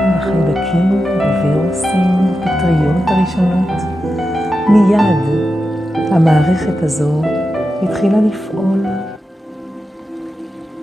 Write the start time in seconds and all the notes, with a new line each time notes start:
Already playing: C2 E5
0.25 G3 C4 G4
0.56 F#5
0.90 G3 C4 G4
1.05 D5
1.20 G2 E5
1.54 G3 C4 G4
1.84 G5
2.17 G3 C4 G4
2.42 G5
2.46 D#2 F#5
2.79 F#3 B3 B4
3.07 A5
3.40 F#3 B3 B4
3.69 E2 G5
4.03 E3 B3 B4
4.18 F#5
4.35 G5
4.52 A5
4.67 E3 B3 B4 B5
4.99 A2 A5
5.33 E3 C4 A4
5.95 E3 C4 A4 G5
6.27 E2 F#5
6.61 E3 C4 A4
7.23 E3 C4 A4 E5
7.54 B2 D5
7.86 E3 B3 G4 E5
8.53 E3 B3 G4
8.84 B2 F#5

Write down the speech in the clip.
בחיידקים, בווירוסים, בפטריות הראשונות, מיד המערכת הזו התחילה לפעול.